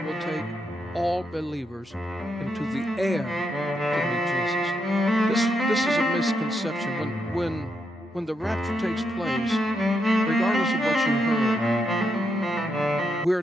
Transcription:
\new Staff \with { instrumentName = "Cello" } { \clef bass \time 3/4 \key f \major \tempo 4 = 111 f8 a,8 f,4 r4 | f,8 g8 a8 bes16 a16 g8 f8 | d8 d16 e16 f4. g8 | a8 bes8 c'8 d'16 c'16 bes16 a8 g16 |
f8 a,8 f,4 r4 | f,8 a8 bes8 c'16 bes16 a8 g8 | a8 bes8 c'8 d'16 c'16 bes8 a8 | bes,8 f16 a16 g8 f16 e16 d8 f8 | }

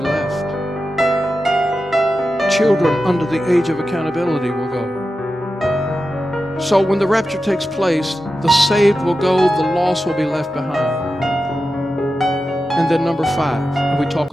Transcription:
\new Staff \with { instrumentName = "Grand piano" } { \time 3/4 \key g \mixolydian \tempo 4 = 64 << { d''4 e''8 f''8 e''8 d''8 | b'2 r4 | \key des \major ees''2. | bes''4 aes''4. ees''8 |
f''4 ges''8 aes''8 ges''8 f''8 | } \\ { <g,, g,>16 g16 b16 g'16 b16 b'16 g'16 b'16 g'16 b16 g16 d16 | b,,16 g16 b16 g'16 b16 g'16 b16 g'16 b16 g16 b,16 g16 | ges,,16 ees16 des'16 bes'16 ees'16 des''16 ees'16 des''16 ees'16 des'16 ees16 des,16 | ges,,16 ees16 c'16 aes'16 ees'16 c''16 ees'16 c''16 ees'16 c'16 ees16 ges,16 |
f,,16 des16 des'16 aes'16 des'16 des''16 des'16 des''16 ges,,16 des16 des'16 bes'16 | } >> }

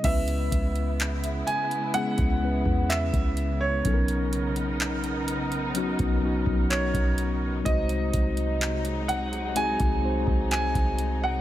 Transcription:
<<
  \new Staff \with { instrumentName = "Grand piano" } { \time 4/4 \key cis \dorian \tempo 4 = 63 e''4. gis''8 fis''4 e''8. cis''16~ | cis''8. r2 r16 cis''4 | dis''4. fis''8 gis''4 gis''8. fis''16 | }
  \new Staff \with { instrumentName = "Tine electric piano" } { \time 4/4 \key cis \dorian <gis b cis' e' b'>4. r8 <gis b cis' e' gis'>8 <gis b cis' e' b'>4 r8 | <fis b cis' dis' a' ais'>4. r8 <fis b cis' dis' fis'>8 <fis b cis' dis' fis'>4 r8 | <gis bis dis' fis' bis'>4. r8 <gis bis dis' fis' gis'>8 <gis bis dis' fis' bis'>4 r8 | }
  \new Staff \with { instrumentName = "String section" } { \time 4/4 \key cis \dorian << { <gis b e'>1 | <b dis' ais'>1 | <fis gis dis'>1 | } \\ { cis1~ | cis1 | bis,1 | } >> }
  \new Staff \with { instrumentName = "808-style bass" } { \clef bass \time 4/4 \key cis \dorian cis,8 cis,4 r8. cis,8 e,8 cis,8. | b,,2~ b,,16 b,,8 b,,8 b,,8. | bis,,8 bis,,4.~ bis,,16 bis,,8 bis,,8 bis,,8. | }
  \new DrumStaff \with { instrumentName = "Drums" } \drummode { \time 4/4 <cymc hh bd>16 hh16 <hh bd>16 hh16 <hc hh>16 hh16 hh16 hh16 hh16 <hh bd>8 bd16 <hc hh>16 <hh bd>16 hh8 | <hh bd>16 hh16 hh16 hh16 <hc hh>16 hh16 hh16 hh16 hh16 <hh bd>8 bd16 <hc hh>16 <hh bd>16 hh8 | <hh bd>16 hh16 <hh bd>16 hh16 <hc hh>16 hh16 hh16 hh16 hh16 <hh bd>8 bd16 <hc hh>16 <hh bd>16 hh8 | }
>>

